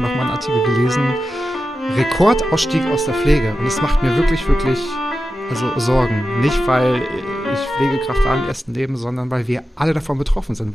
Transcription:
Already playing: B3
0.21 D4
0.43 A4
0.65 G4
0.87 B3
1.09 A4
1.31 F4
1.54 D4
1.76 C4
1.99 E4
2.21 A4
2.43 G4
2.64 C4
2.87 A4
3.09 F4
3.32 E4
3.54 G3
3.76 D4
3.99 F4
4.22 E4
4.43 G3
4.66 F4
4.88 D4
5.11 E4
5.33 G3
5.56 D4
5.78 F4
6.00 E4
6.24 G3
6.47 F4
6.71 D4
6.95 E4
7.19 G3
7.45 C#4
7.68 A#4
7.90 A4
8.11 G4
8.33 F4

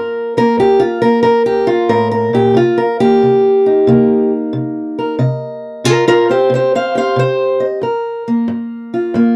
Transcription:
Already playing: G2 A#3 A#4
0.37 A#3 A#4
0.57 G2 G4
0.80 F4
1.02 A#3 A#4
1.23 G2 A#4
1.46 G4
1.67 F4
1.89 A2 A#4
2.11 A#4
2.33 A#2 G4
2.54 C3 F4
2.78 A#4
3.00 A#3 G4
3.22 C3
3.66 D#4
3.87 C3 A#3
4.53 C3
4.99 A#4
5.19 C3 D#5
5.84 C3 F4 A#4
6.08 F4 A#4
6.29 C4 G4 C5
6.50 C3
6.54 G4 C5
6.75 C5 F5
6.95 G4 C5 F5
7.16 C3 C5
7.60 D#5
7.82 G2 A#4
8.28 A#3
8.48 G2
8.94 F4
9.14 G2 A#3

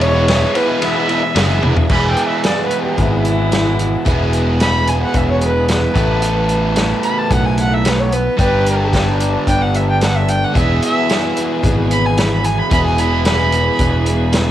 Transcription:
Already playing: E1 E2 B2 E3 G#3 B3 E4 G#4
0.01 C#5, ride
0.14 E3 G#3 B3 E4
0.27 E2 B2 E3 G#3 B3 E4, snare, ride
0.54 E3 G#3 B3 E4 B4, ride
0.68 E3 G#3 B3 E4
0.81 E2 B2 E3 G#3 B3 E4 E5, ride
0.96 E3 G#3 B3 E4
1.08 E3 G#3 B3 E4, ride
1.23 muted overdriven electric guitar stroke
1.35 F#1 E2 B2 E3 G#3 B3 E4, snare, ride
1.62 E1 E3 G#3 B3 E4, high tom
1.76 muted overdriven electric guitar stroke, floor tom
1.89 E1 E2 B2 E3 G#3 B3 E4 G#4 B5, kick, crash
2.10 G5
2.17 closed hi-hat
2.27 E5
2.43 E3 G#3 B3 E4 D5, snare, closed hi-hat
2.65 B4
2.71 closed hi-hat
2.83 G4
2.97 G#1 E2 B2 E3 G#3 B3 E4, kick, closed hi-hat
3.18 E4
3.25 closed hi-hat
3.51 E3 G#3 B3 E4, snare, closed hi-hat
3.79 E3 G#3 B3 E4, closed hi-hat
4.05 E1 E2 B2 E3 G#3 B3 E4 G#4, kick, closed hi-hat
4.33 closed hi-hat
4.59 E3 G#3 B3 E4 B5, snare, closed hi-hat
4.87 G#5, closed hi-hat
5.02 F#5
5.13 E1 E2 B2 E3 G#3 B3 E4 E5, kick, closed hi-hat
5.30 C#5
5.41 B4, closed hi-hat
5.68 E3 G#3 B3 E4 B4, snare, closed hi-hat
5.95 A1 A2 E3 A3 B3 E4 A4, kick, closed hi-hat
6.22 closed hi-hat
6.49 closed hi-hat
6.76 E3 A3 B3 E4, snare, closed hi-hat
7.03 B5, closed hi-hat
7.18 A5
7.31 B1 A2 E3 A3 B3 E4 F#5, kick, closed hi-hat
7.45 G#5
7.58 F#5, closed hi-hat
7.74 E5
7.84 E3 A3 B3 E4 B4, snare, closed hi-hat
7.99 C#5
8.12 B4, closed hi-hat
8.37 G1 G2 D3 G3 B3 D4 G4 A4 B4, kick, closed hi-hat
8.66 closed hi-hat
8.93 G3 B3 D4 A4, kick, snare, closed hi-hat
9.20 closed hi-hat
9.47 G1 G3 B3 D4 A4 G5, kick, closed hi-hat
9.61 F#5
9.74 E5, closed hi-hat
9.90 G5
10.01 G3 B3 D4 A4 F#5, snare, closed hi-hat
10.16 E5
10.28 G5, closed hi-hat
10.43 F#5
10.55 E1 E2 B2 E3 G#3 B3 E4 G#4 E5, kick, closed hi-hat
10.82 E5, closed hi-hat
11.09 E3 B3 E4 G#4, snare, closed hi-hat
11.37 closed hi-hat
11.62 G#1 E2 B2 E3 B3 E4 G#4, kick, closed hi-hat
11.91 B5, closed hi-hat
12.06 G#5
12.17 E3 B3 E4 G#4 B5, snare, closed hi-hat
12.32 B5
12.44 G#5, closed hi-hat
12.58 B5
12.71 E1 E2 B2 E3 B3 E4 G#4 B5, kick, closed hi-hat
12.86 G#5
12.98 B5, closed hi-hat
13.24 E3 B3 E4 G#4 B5, snare, closed hi-hat
13.52 closed hi-hat
13.79 E1 E2 B2 E3 B3 E4 G#4, kick, closed hi-hat
14.06 closed hi-hat
14.32 E3 B3 E4 G#4, snare, closed hi-hat

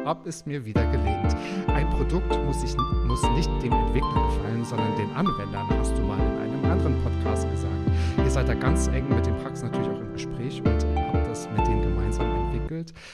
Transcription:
0.75 D2 D3 F3 A3 D4 F4 A4
1.07 G5
1.24 D2 A3 D4 F4 A4
1.68 A1 A3 D4 F4 A4 A5
2.30 A3 D4 F4 A4 A5
2.79 D6
2.92 A1
3.10 C6
3.23 G1 G3 A#3 D4 G4 A4 A#5
3.71 G1 A#3 D4 G4 A4 A5
4.02 C6
4.16 A#1 A#3 D4 G4 A4 A#5
4.77 A#3 D4 G4 A4 A#5
5.26 D6
5.57 A#5
5.70 A1 C3 A3 C4 E4 G4
6.19 A1 A3 C4 E4 G4
6.63 E2 A3 C4 E4 G4
7.25 A3 C4 E4 G4
7.87 E2
8.18 C2 E3 G3 C4 E4 G4
8.66 C2 G3 C4 E4 G4
9.11 E2 G3 C4 E4 G4
9.73 G3 C4 E4 G4
10.65 D2 D3 F3 A3 D4 F4 A4
10.97 G5
11.14 D2 A3 D4 F4 A4
11.58 A1 A3 D4 F4 A4 A5
12.20 A3 D4 F4 A4 A5

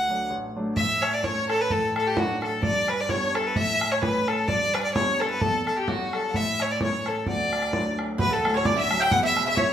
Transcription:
Already playing: D2 F#5
0.09 F#3 A3 D4
0.30 A1
0.56 F#3 A3 D4
0.76 A2 E5, bodhran
1.02 C#5, bodhran
1.12 D5
1.23 E3 A3 C#4 C#5, bodhran
1.49 A4, bodhran
1.60 B4
1.70 A2 A4, bodhran
1.96 A4, bodhran
2.06 G4
2.16 E3 F#3 D4 F#4, bodhran
2.42 A4, bodhran
2.63 G2 D5, bodhran
2.88 B4, bodhran
3.00 D5
3.09 G3 B3 D4 C#5, bodhran
3.35 A4, bodhran
3.47 B4
3.56 A2 E5, bodhran
3.81 bodhran
3.92 C#5, bodhran
4.01 E3 A3 C#4 B4, bodhran
4.28 A4, bodhran
4.48 G2 D5, bodhran
4.74 B4, bodhran
4.83 D5
4.94 G3 B3 D4 C#5, bodhran
5.20 A4, bodhran
5.30 B4
5.41 E2 A4, bodhran
5.66 A4, bodhran
5.75 G4 A4
5.88 F#3 G3 E4 F#4, bodhran
6.13 A4, bodhran
6.30 F#5
6.34 A2 E5, bodhran
6.60 C#5, bodhran
6.71 D5
6.80 E3 A3 C#4 C#5, bodhran
7.06 A4, bodhran
7.27 D2 D5, bodhran
7.53 bodhran
7.62 bodhran
7.73 F#3 A3 D4, bodhran
7.99 bodhran
8.18 D1 D2 B4, bodhran
8.30 A4
8.45 A2, bodhran
8.54 C#5
8.65 D3 D5, bodhran
8.76 E5
8.91 F#3, bodhran
9.00 G5, bodhran
9.11 E1 E2 F#5, bodhran
9.23 E5
9.37 B2, bodhran
9.45 E5
9.56 E3 C#5, bodhran

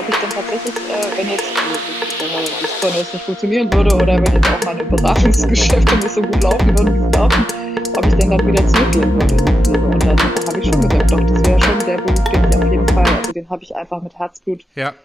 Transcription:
Already playing: A#1 A#3 F4 A#4 F5, riser
0.13 cross-stick, clap
0.31 cross-stick, closed hi-hat
0.49 cross-stick
0.67 closed hi-hat
0.76 cross-stick, closed hi-hat
0.84 A#1
0.94 cross-stick
1.03 closed hi-hat
1.12 cross-stick
1.39 cross-stick, closed hi-hat
1.56 cross-stick, clap
1.61 cross-stick
1.66 cross-stick
1.70 cross-stick
1.74 cross-stick, closed hi-hat
2.02 cross-stick
2.10 closed hi-hat
2.20 cross-stick, closed hi-hat
2.28 A#1
2.38 cross-stick
2.46 closed hi-hat
2.64 cross-stick
2.82 cross-stick, closed hi-hat
3.72 A#1 A#3, kick, cross-stick
3.78 F4
3.90 closed hi-hat
4.00 cross-stick
4.18 cross-stick
4.26 kick, closed hi-hat
4.36 cross-stick
4.44 clap
4.61 F5, cross-stick, closed hi-hat
4.80 cross-stick
4.90 A#1
4.98 F1, cross-stick, closed hi-hat
5.08 closed hi-hat
5.16 A#1, kick
5.25 cross-stick
5.34 closed hi-hat
5.44 cross-stick
5.61 cross-stick
5.70 kick, closed hi-hat
5.88 cross-stick, clap
6.01 closed hi-hat
6.06 cross-stick
6.24 cross-stick
6.33 kick
6.42 closed hi-hat
6.51 cross-stick, closed hi-hat
6.59 A#1, kick
6.69 cross-stick
6.77 closed hi-hat
6.87 cross-stick
7.13 kick, cross-stick, closed hi-hat
7.31 cross-stick, clap
7.48 C5, cross-stick, closed hi-hat
7.77 cross-stick
7.85 closed hi-hat
7.95 cross-stick, closed hi-hat
8.03 A#1, kick
8.13 cross-stick
8.21 closed hi-hat
8.39 cross-stick
8.57 kick, cross-stick, closed hi-hat
8.75 cross-stick, clap
8.93 C2, closed hi-hat
9.03 cross-stick
9.20 F1, kick, cross-stick
9.29 closed hi-hat
9.38 cross-stick, closed hi-hat
9.47 A#1, kick, cross-stick
9.65 closed hi-hat
9.74 cross-stick
9.92 cross-stick
10.01 kick, closed hi-hat
10.10 cross-stick
10.19 clap
10.35 F5, cross-stick, closed hi-hat
10.41 closed hi-hat
10.46 closed hi-hat
10.51 closed hi-hat
10.55 cross-stick
10.64 A#1
10.72 F1, cross-stick, closed hi-hat
10.82 closed hi-hat
10.90 A#1, kick
11.00 cross-stick
11.09 closed hi-hat
11.18 cross-stick
11.36 cross-stick
11.44 kick, closed hi-hat
11.62 clap
11.80 cross-stick, closed hi-hat
11.98 cross-stick
12.08 kick
12.16 closed hi-hat
12.26 cross-stick, closed hi-hat
12.34 A#1, kick
12.44 cross-stick
12.52 closed hi-hat
12.62 cross-stick
12.88 kick, cross-stick, closed hi-hat
13.06 cross-stick, clap
13.24 cross-stick, closed hi-hat

